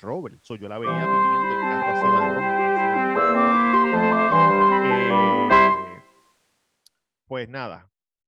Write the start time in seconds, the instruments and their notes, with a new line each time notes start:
0.84 bassoon C2, clarinet E3, french horn G3, oboe C5, flute D6
1.03 clarinet G3, flute C6
1.24 clarinet C4
1.43 clarinet E4, flute B5
1.62 clarinet C4, flute A5
1.81 clarinet G3, flute G5
2.01 bassoon E2, clarinet G3, flute C6
2.20 clarinet C4, flute A5
2.39 clarinet E4, flute G5
2.59 clarinet G4
2.77 clarinet E4
2.96 clarinet C4
3.15 bassoon E2, clarinet A#3, french horn A#3, oboe C5, flute E6
3.35 clarinet C4, flute D6
3.54 clarinet E4
3.73 clarinet G4, flute C6
3.84 flute A#5
3.92 bassoon F2, clarinet F3, french horn A3, flute A5
4.12 clarinet A3, flute D6
4.30 bassoon G2, clarinet E3, french horn G3, flute C6
4.51 clarinet G3
4.59 flute C6
4.70 clarinet C4, flute B5
4.90 clarinet E4, flute A5
5.09 bassoon G2, clarinet G3, oboe D5, flute B5
5.31 clarinet B3
5.50 bassoon C3, french horn G3, clarinet E4, oboe C5, flute C6